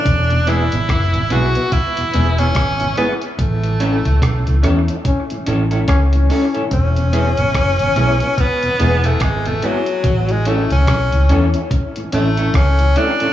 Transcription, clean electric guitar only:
X:1
M:4/4
L:1/16
Q:"Swing 16ths" 1/4=72
K:A
V:1 name="Clean electric guitar"
z2 [B,EG] z3 [B,EG] z3 [B,EG] [B,EG] z2 [B,EG] z | z2 [CEA] z3 [CEA] z3 [CEA] [CEA] z2 [CEA] [CEA] | z2 [B,EG] z3 [B,EG] z3 [B,EG] [B,EG] z2 [B,EG] z | z2 [CEA] z3 [CEA] z3 [CEA] [CEA] z2 [CEA] [CEA] |]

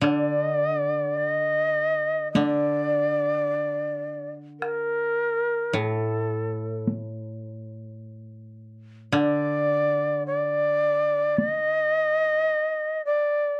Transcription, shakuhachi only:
X:1
M:4/4
L:1/16
Q:1/4=53
K:none
V:1 name="Shakuhachi"
d4 _e4 d6- d z | _B4 A4 z8 | d4 d4 _e6 d2 |]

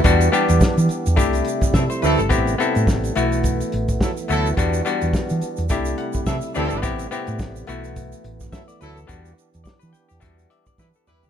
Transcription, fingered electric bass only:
X:1
M:4/4
L:1/16
Q:"Swing 16ths" 1/4=106
K:Em
V:1 name="Fingered electric bass" clef=bass
E,,2 z E,, z E, z E,, C,,2 z2 C, z D,, G,,, | A,,,2 z A,, A,,,2 B,,,4 A,,,2 z2 D,,2 | E,,2 z E,, z E, z E,, C,,2 z2 C, z D,, G,,, | A,,,2 z A,, A,,,2 B,,,4 A,,,2 z2 D,,2 |
E,,2 z E,, z E, z E,, E,,2 z2 E, z E,, D,, |]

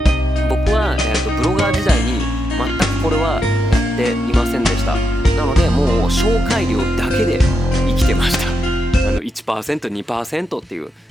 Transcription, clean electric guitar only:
X:1
M:6/8
L:1/16
Q:3/8=65
K:Bbdor
V:1 name="Clean electric guitar"
[C,EGe]2 E2 F G e2 E2 d e | B,2 D2 E F D2 F2 B2 | B,2 D2 F2 D2 F2 B2 | F,2 C2 F2 C2 F2 c2 |
F,2 C2 F2 C2 F2 c2 |]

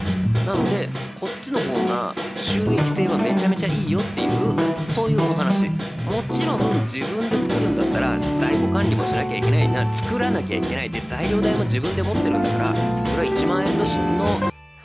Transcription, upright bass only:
X:1
M:4/4
L:1/8
Q:"Swing" 1/4=198
K:Dmix
V:1 name="Upright bass" clef=bass
F,, A,, B,, C,3 z2 | z8 | G,, B,, D, F, (3G, A, G, F, E, | D, G,, z2 B,, D, E, D, |
^C, D, E, F, G, E, C, B,, | C,3 B,, A,, z3 | (3D,, C,, A,,, C,,2 B,,,2 D,,2 | F,,2 A,, z B,,2 _B,,2 |
A,,2 G,,2 F,,2 E,,2 | D,,2 C,,2 (3B,,, A,,, F,,, F,,,2 | G,,,2 A,,,2 B,,,2 ^C,, z | D,,2 E,,2 =F,,2 G,,2 |]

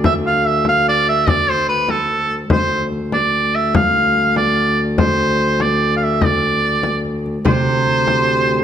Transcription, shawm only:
X:1
M:6/8
L:1/16
Q:3/8=97
K:Dm
V:1 name="Shawm"
e2 f2 e2 f2 d2 e2 | d2 c2 =B2 A4- A/2 z3/2 | c3- c/2 z2 z/2 d4 e2 | f6 d4- d/2 z3/2 |
c6 d3- d/2 f/2 e2 | d8 z4 | c12 |]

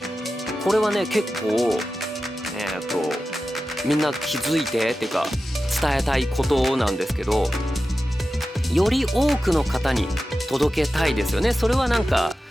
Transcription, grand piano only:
X:1
M:4/4
L:1/16
Q:"Swing 16ths" 1/4=136
K:Bm
V:1 name="Grand piano"
z4 [CDFA]2 z8 z2 | z8 z2 [CDFA] z4 z | z16 | z8 z2 [CDFA] z4 z |
z4 [CDFA]2 z8 z2 | z8 z2 [CDFA] z4 z | z4 [CDFA]2 z8 z2 |]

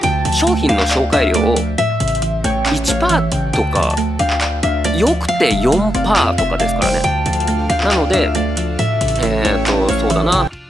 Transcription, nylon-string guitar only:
X:1
M:4/4
L:1/8
Q:1/4=137
K:Dm
V:1 name="Nylon-string guitar"
g3 f2 e d2 | e3 ^c2 c3 | g3 f2 e d2 | f3 d2 e f g |
g3 f2 e d2 | e3 ^c2 c3 |]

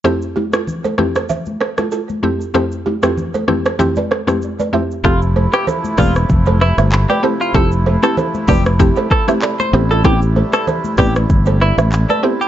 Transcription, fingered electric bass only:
X:1
M:4/4
L:1/16
Q:"Swing 16ths" 1/4=96
K:Flyd
V:1 name="Fingered electric bass" clef=bass
z16 | z16 | F,,,3 z3 E,,,2 F,,,3 G,,,2 z3 | F,,,3 z3 F,,,3 z4 z A,,,2- |
A,,,3 z3 A,,,2 G,,,3 A,,,2 z3 |]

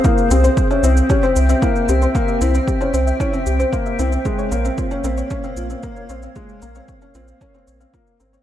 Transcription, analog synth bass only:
X:1
M:4/4
L:1/8
Q:1/4=114
K:Cphr
V:1 name="Analog synth bass" clef=bass
z C,, z C,, z C,, z C,, | z C,, z C,, z C,, z C,, | z B,,, z B,,, z B,,, z B,,, | z B,,, z B,,, z B,,, z A,,, |]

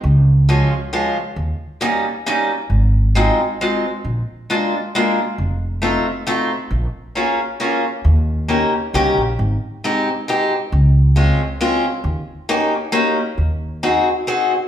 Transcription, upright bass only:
X:1
M:3/4
L:1/8
Q:"Swing" 1/4=135
K:Ab
V:1 name="Upright bass" clef=bass
D,,4 z2 | E,, z4 z | A,,,4 z2 | B,,, z4 z |
F,,,4 z2 | B,,, z4 z | E,,4 C,, B,,, | A,,, z4 z |
D,,4 z2 | E,, z4 z | E,,4 z2 |]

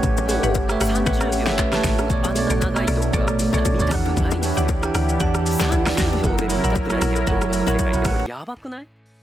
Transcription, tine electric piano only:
X:1
M:4/4
L:1/16
Q:"Swing 16ths" 1/4=116
K:F#phr
V:1 name="Tine electric piano"
[A,GBcf] z [A,GBcf]2 z [A,GBce]2 z [A,GBcf]2 z [A,GBce]2 [A,GBca]2 z | [B,,A,cd]2 [B,,A,cd]2 z [B,,A,ce]2 z [B,,A,cd]2 z [B,,A,cd]2 [B,,A,cd] [E,DGf]2- | [E,DGf] z [E,DGc]2 z [E,DGg]2 z [E,DGa]2 z [E,DGf]2 [E,DGd]2 z | [F,E^Af]2 [F,EAc]2 z [F,EAc]2 z [F,EAc]2 z [F,EAc]2 [F,EAf] [=A,GBcf]2 |]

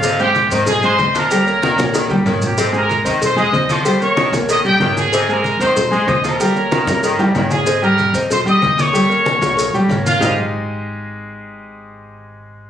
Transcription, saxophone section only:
X:1
M:4/4
L:1/8
Q:1/4=189
K:Ab
V:1 name="Saxophone section" clef=bass
C,3 E,2 A,2 F,- | F,2 E,2 E,2 E,2 | C,3 E,2 A,2 F,- | F,2 E,2 E,2 E,2 |
C,3 E,2 A,2 F,- | F,2 E,2 E,2 E,2 | z8 | z8 |
z8 | z8 |]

